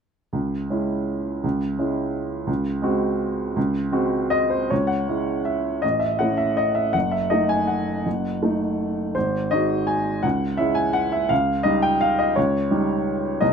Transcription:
0.33 C#2
0.70 G#3 C#4 E4
1.44 C#2
1.79 G#3 C#4 E4
2.47 C#2
2.82 G#3 C4 F#4
3.56 C#2
3.92 G#3 C4 F#4
4.30 D#5
4.50 C5
4.70 C#2 C#5
4.87 F#5
5.08 G#3 C#4 E4
5.45 E5
5.82 A1 D#5
5.99 E5
6.19 A3 C#4 E4 F#5
6.37 E5
6.57 D#5
6.75 E5
6.93 F#1 F#5
7.11 E5
7.30 A3 D#4 D#5
7.49 G#5
7.67 F#5
8.06 F#1
8.43 A3 D#4
9.15 G#1 C5
9.51 G#3 D#4 F#4 D#5
9.87 G#5
10.23 C#2 F#5
10.57 G#3 C#4 E4 E5
10.75 G#5
10.93 F#5
11.12 E5
11.29 C#2 F5
11.63 G3 D#4 D#5
11.82 G5
12.01 F5
12.19 D#5
12.36 C#2 C#5
12.71 G3 D#4
13.41 C2 D#5

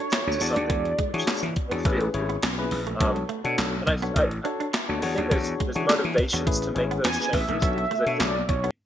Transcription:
Already playing: C#5
0.12 E4, snare, clap, closed hi-hat
0.27 D2 D4 F#4 A4 C#5, muted clean electric guitar stroke
0.41 E2 D4 F#4 G#4 D5, open hi-hat
0.56 D#2 D4, closed hi-hat
0.70 E2 B3, kick, closed hi-hat
0.85 closed hi-hat
0.98 G#3, kick, closed hi-hat
1.14 E3 D4 F#4 G#4 C#5, muted clean electric guitar stroke, closed hi-hat
1.27 G#3, muted slap bass stroke, snare, clap, closed hi-hat
1.43 E3, muted clean electric guitar stroke
1.56 kick, closed hi-hat
1.71 E2 B3 D4 F#4 G#4 C#5, closed hi-hat
1.85 A1 A3 C#4 E4 G#4 B4, kick, closed hi-hat
2.00 muted clean electric guitar stroke, closed hi-hat
2.13 G#1 C#4 E4 G#4 C#5, closed hi-hat
2.29 B3, closed hi-hat
2.42 B1 C#4, snare, clap, closed hi-hat
2.58 C#4 E4 G#4 B4
2.71 A#1, muted clean electric guitar stroke, open hi-hat
2.87 A3, closed hi-hat
3.00 B1 B3 D4 F#4 A4 C#5, kick, closed hi-hat
3.16 muted clean electric guitar stroke, closed hi-hat
3.29 A3, closed hi-hat
3.44 B2 D4 F#4 A4 C#5, closed hi-hat
3.58 B1 A3, snare, clap, closed hi-hat
3.87 B1, muted clean electric guitar stroke, kick, closed hi-hat
4.02 B3 D4 F#4 A4 C#5, closed hi-hat
4.16 A1, muted clean electric guitar stroke, kick, closed hi-hat
4.31 closed hi-hat
4.44 D4 F#4 A4 C#5, closed hi-hat
4.60 D4, closed hi-hat
4.73 E4, snare, clap, closed hi-hat
4.89 D2 D4 F#4 A4 C#5, muted clean electric guitar stroke
5.02 E2 D4 F#4 G#4 C#5, open hi-hat
5.18 D#2 D4, closed hi-hat
5.31 E2 B3, kick, closed hi-hat
5.60 G#3, kick, closed hi-hat
5.75 E3 D4 F#4 G#4 C#5, muted clean electric guitar stroke, closed hi-hat
5.89 G#3, muted slap bass stroke, snare, clap, closed hi-hat
6.04 E3, muted clean electric guitar stroke, closed hi-hat
6.18 kick, closed hi-hat
6.33 E2 B3 D4 F#4 G#4 C#5, closed hi-hat
6.46 A1 A3 C#4 E4 G#4 B4, kick, closed hi-hat
6.62 muted clean electric guitar stroke, closed hi-hat
6.75 G#1 C#4 E4 G#4 C#5, closed hi-hat
6.91 B3, closed hi-hat
7.04 E2 C#4 G#5, snare, clap, closed hi-hat
7.19 C#4 E4 G#4 B4, closed hi-hat
7.33 A1 E5, muted clean electric guitar stroke, kick, open hi-hat
7.49 A#1 A3, closed hi-hat
7.62 B1 B3 D4 F#4 A4 C#5, kick, closed hi-hat
7.78 muted clean electric guitar stroke, closed hi-hat
7.91 A3, closed hi-hat
8.06 B2 D4 F#4 A4 C#5, closed hi-hat
8.20 B1 A3 D5, snare, clap, closed hi-hat
8.49 B1 C#5, muted clean electric guitar stroke, kick, closed hi-hat
8.64 B3 D4 F#4 A4 C#5, closed hi-hat

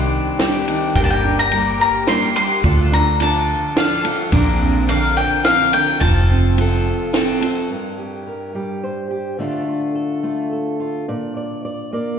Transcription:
Already playing: C2 D#3 G3 C4 D4 G4
0.39 G3 C4 D4 G4, snare, ride
0.68 D#3, ride
0.95 G1 G2 D3 G3 A#3 G4 A#4 G5, kick, ride
1.04 A5
1.11 G5
1.24 D4
1.39 A#5
1.51 G3 A#3 G4, ride
1.55 A#4
1.80 G3 A#3 G4 A#4 A#5
2.07 G3 A#3 D4 G4 A#4 C6, snare, ride
2.35 G3 A#3 G4 A#4 C6, ride
2.63 D2 D3 F3 D4 F4 A4, kick, ride
2.92 D4 A#5
3.20 F3 D4 F4 A4 A5, ride
3.76 F3 D4 F4 A4 F5, snare, ride
4.04 F3 D4 F4 A4, ride
4.32 A#1 A#2 D3 F3 C4 D4 A#4, kick, ride
4.61 C4
4.87 D3 F3 C4 D4 A#4 F5, ride
5.16 F3 C4 D4 A#4 G5
5.43 F3 C4 D4 F5, snare, ride
5.47 A#4
5.73 D3 G5, ride
6.00 F1 F3 C4 F4 A4 A5, kick, ride
6.30 C4
6.57 F3 C4 F4 A4, ride
7.13 F3 C4 F4 A4, snare, ride
7.41 F3 C4 F4 A4, ride
7.70 G2 A#4
7.98 G4
8.27 A#4
8.55 G3 G4
8.84 C5
9.11 G4
9.38 D3 A3 D4 F4 A4
9.68 F4
9.95 A4
10.23 A3 F4
10.53 A4
10.80 F4
11.08 A#2 D5
11.37 D5
11.65 D5
11.93 A#3 D5

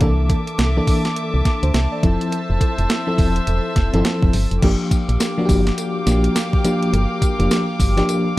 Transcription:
Already playing: A#3
0.01 C2 E3 A#3 D4 A4 E5 A5 D6, kick, closed hi-hat, cowbell
0.30 kick, closed hi-hat, cowbell
0.47 closed hi-hat
0.58 C2, snare, closed hi-hat, cowbell
0.76 E3 A#3 D4 A4
0.87 kick, open hi-hat
1.05 snare, closed hi-hat
1.16 closed hi-hat, cowbell
1.34 C2
1.45 kick, snare, closed hi-hat
1.63 D2 C5, closed hi-hat
1.74 C2 E5, snare, closed hi-hat, cowbell
1.92 D5
2.03 F1 F3 C4 E4 A4 C5 E5 E6, kick, closed hi-hat
2.21 closed hi-hat
2.32 closed hi-hat, cowbell
2.50 F1
2.61 kick, closed hi-hat, cowbell
2.78 F1, closed hi-hat
2.89 snare, closed hi-hat, cowbell
3.07 F3 C4 E4 A4
3.18 E1, kick, open hi-hat
3.36 closed hi-hat
3.47 E1, closed hi-hat, cowbell
3.76 F1, kick, snare, closed hi-hat
3.93 G1 F3 C4 E4 A4, closed hi-hat
4.05 F3 C4 E4 A4, snare, closed hi-hat, cowbell
4.23 F1, kick
4.33 G1, open hi-hat
4.51 F1, closed hi-hat
4.62 G1 F3 A#3 D4 G4 F5 G5 D6, kick, closed hi-hat, crash, cowbell
4.91 kick, closed hi-hat, tambourine
5.09 A#1, closed hi-hat
5.20 snare, closed hi-hat, tambourine, cowbell
5.38 F3 A#3 D4 F#4
5.45 G1 G4, kick, tambourine
5.49 open hi-hat
5.67 snare, closed hi-hat
5.78 closed hi-hat, tambourine, cowbell
6.06 A#1 F3 A#3 D4 G4, snare, closed hi-hat, tambourine
6.24 closed hi-hat
6.35 snare, closed hi-hat, tambourine, cowbell
6.53 kick
6.64 F3 A#3 D4 G4, closed hi-hat, tambourine
6.83 closed hi-hat
6.93 G1, closed hi-hat, cowbell
7.22 kick, closed hi-hat, tambourine
7.39 F1 F3 A#3 D4 G4, closed hi-hat
7.51 snare, closed hi-hat, tambourine, cowbell
7.80 G1, kick, open hi-hat, tambourine
7.97 F3 A#3 D4 G4, snare, closed hi-hat
8.08 closed hi-hat, tambourine, cowbell

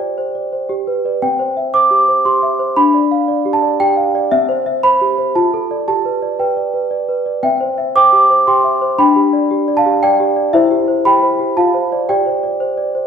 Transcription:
Already playing: G4 C5 G5
0.00 D5
0.18 C5
0.35 D5
0.53 C5
0.69 G4
0.87 B4
1.05 B4 D5
1.22 C4 G5
1.39 C5
1.57 E5
1.74 C5 D6
1.91 G4
2.08 C5
2.25 G4 C6
2.43 E5
2.59 C5
2.76 D4 B5
2.94 D5
3.11 F5
3.28 D5
3.45 G4
3.53 A5
3.62 D5
3.80 G4 G5
3.97 F5
4.15 D5
4.31 C4 E5
4.49 C5
4.66 E5
4.83 C5 B5
5.01 G4
5.18 C5
5.35 F4 A5
5.54 A4
5.70 A4 D5
5.88 G4 A5
6.05 B4
6.22 D5
6.40 B4 G5
6.57 D5
6.74 B4
6.91 D5
7.09 B4
7.26 D5
7.43 C4 E5 G5
7.61 C5
7.78 E5
7.95 C5 G5 D6
8.13 G4
8.30 C5
8.47 G4 G5 C6
8.64 E5
8.81 C5
8.98 D4 G5 B5
9.16 G4
9.33 D5
9.51 G4
9.68 D5
9.77 F5 A5
9.86 G4
10.03 D5 G5
10.20 G4
10.37 D5
10.53 E4 C5 E5
10.71 G4
10.88 C5
11.05 G4 G5 B5
11.22 C5
11.39 G4
11.57 F4 F5 A5
11.74 C5
11.92 C5 D5
12.09 G4 D5 G5
12.26 C5
12.43 D5
12.60 C5
12.77 D5
12.95 C5

